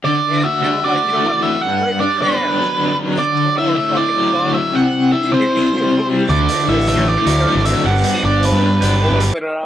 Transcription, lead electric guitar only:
X:1
M:4/4
L:1/8
Q:1/4=154
K:Dmix
V:1 name="Lead electric guitar"
d2 e e d3 e | f2 d B4 z | d2 e e d3 e | f2 e c4 z |
d2 e e d3 e | f2 d B4 z |]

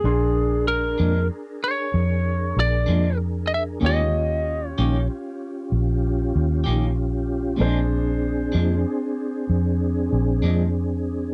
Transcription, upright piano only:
X:1
M:12/8
L:1/8
Q:3/8=63
K:Bbmix
V:1 name="Upright piano"
[DAc']12 | [FG_d]12 | [DAc]12 |]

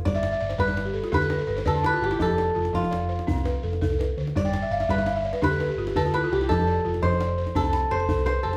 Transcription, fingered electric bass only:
X:1
M:12/8
L:1/8
Q:3/8=112
K:Flyd
V:1 name="Fingered electric bass" clef=bass
G,,,2 G,,, G,,,3 D,,2 G,,, D,,2 G,,, | F,,,2 F,,, F,,,3 C,,2 F,,, C,,2 D,, | G,,,2 G,,, G,,,3 D,,2 G,,, D,,2 C,, | F,,,2 F,,, F,,,3 C,,2 F,,, C,,2 F,,, |]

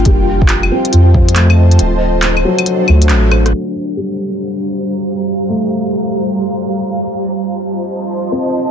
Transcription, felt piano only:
X:1
M:4/4
L:1/16
Q:"Swing 16ths" 1/4=138
K:Gm
V:1 name="Felt piano"
[G,B,D]6 C4 F, A,4- A,- | A,3 z3 ^F,4 A,6- | A,2 z2 G,12- | G,2 A,12- A,2- |
A, z8 z3 C4 |]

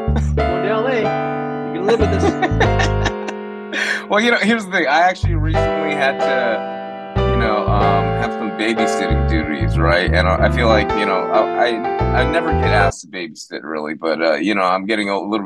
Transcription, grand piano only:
X:1
M:4/4
L:1/16
Q:"Swing 16ths" 1/4=93
K:Ddor
V:1 name="Grand piano"
z2 [D,B,ef]4 [D,B,eg]2 z4 [D,B,ef]4 | [^G,^F^A^B^e]2 z12 z2 | z2 [G,GBe]4 [G,GBe]2 z4 [G,GBd]2 z2 | [A,G^cf]2 z4 [A,Gcf]6 z4 |
z2 G A3 F3 G A B2 G A c |]
V:2 name="Grand piano"
z16 | z16 | z16 | z16 |
[F,B,E]2 z8 [F,B,E]2 z4 |]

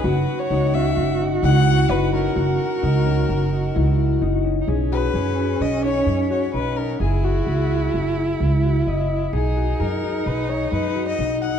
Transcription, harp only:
X:1
M:5/4
L:1/8
Q:1/4=129
K:B
V:1 name="Harp"
F2 D C2 D E2 D C | F2 D C2 D E2 D C | G F G F2 D2 F D2 | G F G F2 E2 F d2 |
G F G F2 D2 F D2 |]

